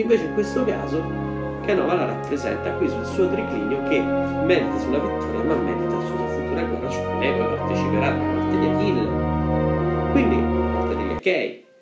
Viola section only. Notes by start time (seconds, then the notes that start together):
0.04 G#4
0.45 A#4
0.83 G#4
1.21 C5
1.59 A#4
1.97 G#4
2.35 C#5
2.74 C5
3.12 A#4
3.50 G#4
3.86 C#5
4.60 C5
5.35 A#4
5.73 C5
6.10 A#4
6.84 D#5
7.57 C5
7.95 A#4
8.31 F#4
9.06 A#4
9.40 C5
9.77 A#4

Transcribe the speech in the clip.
Invece in questo caso Canova la rappresenta qui sul suo triclinio che medita sulla vittoria, ma medita sulla futura guerra su cui lei poi parteciperà da parte di Achille, quindi da parte degli Achei,